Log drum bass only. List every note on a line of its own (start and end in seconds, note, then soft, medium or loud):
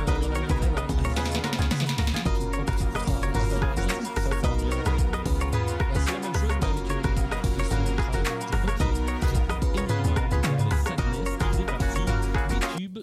0.07 0.43 B1 loud
0.50 0.83 B1 loud
0.89 1.18 C#2 loud
1.16 1.39 D#2 loud
1.59 1.69 C#2 loud
1.71 1.94 C#3 loud
1.98 2.11 C#2 medium
2.26 2.61 F#1 loud
2.68 3.01 F#1 loud
3.07 3.30 F1 loud
3.35 3.70 F#1 loud
3.77 3.87 F1 medium
4.16 4.39 F#1 medium
4.44 4.79 B1 loud
4.86 5.19 B1 loud
5.26 5.54 C#2 loud
5.53 5.88 D#2 medium
5.95 6.05 C#2 loud
6.35 6.58 C#2 medium
6.62 6.97 F#1 loud
7.04 7.37 F#1 loud
7.44 7.67 F1 loud
7.71 8.06 F#1 loud
8.13 8.24 F1 medium
8.53 8.76 F#1 medium
8.80 9.16 B1 loud
9.22 9.63 B1 loud
9.62 9.85 C#2 loud
10.04 10.14 D#2 medium
10.31 10.42 C#2 medium
10.44 10.67 C#3 loud
10.71 10.84 C#2 loud
10.98 11.34 F#1 loud
11.41 11.74 F#1 loud
11.80 12.03 F1 loud
12.07 12.43 F#1 loud
12.50 12.60 F1 medium